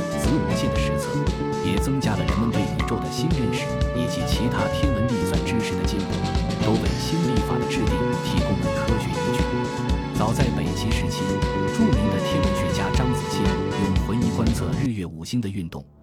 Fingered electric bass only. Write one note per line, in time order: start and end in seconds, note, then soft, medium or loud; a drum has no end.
0.13 0.23 D2 medium
0.38 0.48 D2 medium
0.51 0.61 B1 medium
0.64 0.74 C#2 medium
0.76 0.97 D2 loud
1.14 1.25 D3 medium
1.40 1.51 D3 medium
1.65 1.76 A2 medium
2.04 2.28 A1 medium
2.28 2.50 B1 medium
2.54 2.80 A1 medium
2.80 3.01 B1 loud
3.18 3.28 B2 medium
3.44 3.54 B2 loud
3.69 3.80 B1 medium
3.82 muted fingered electric bass stroke soft
3.95 4.05 B2 medium
4.20 4.30 B1 medium
4.46 4.56 B1 medium
4.59 4.69 F#1 medium
4.71 4.82 E1 loud
4.83 5.04 F#1 loud
5.21 5.32 F#2 loud
5.46 5.57 F#2 loud
5.72 5.83 F#2 medium
6.10 6.31 F#1 medium
6.35 6.57 A1 medium
6.61 6.82 A#1 medium
6.86 7.07 B1 loud
7.24 7.35 B2 loud
7.50 7.61 B2 loud
7.75 7.86 B1 medium
7.88 muted fingered electric bass stroke soft
8.00 8.11 B2 medium
8.27 8.37 B1 medium
8.51 8.62 B1 loud
8.64 8.75 G1 medium
8.76 8.87 A1 loud
8.89 9.10 B1 loud
9.27 9.38 B2 loud
9.39 muted fingered electric bass stroke medium
9.53 9.63 B2 loud
9.78 9.88 B2 medium
10.16 10.37 B1 loud
10.40 10.62 D2 loud
10.66 11.09 G1 loud
11.29 11.40 G2 loud
11.55 11.66 G2 loud
11.80 11.91 G2 medium
12.05 12.16 G2 loud
12.31 12.42 F#2 medium
12.57 12.67 G1 loud
12.70 12.80 E1 medium
12.82 12.93 F#1 loud
12.94 13.16 G1 loud
13.33 13.43 G2 medium
13.58 13.69 G2 loud
13.83 13.94 F#2 medium
14.22 14.43 F#2 loud
14.47 14.68 F#1 loud
14.72 14.86 A1 medium